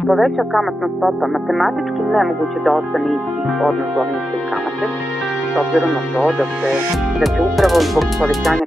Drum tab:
HH |--------------------------------|--------------------------------|--------------------------------|--------------------------------|
SD |--------------------------------|--------------------------------|--------------------------------|--------------------------------|
BD |--------------------------------|--------------------------------|--------------------------------|--------------------------------|

HH |x-----x-----xxxx------x---x-x---|
SD |----------------o---r-----------|
BD |o-----o-----o-------o-----------|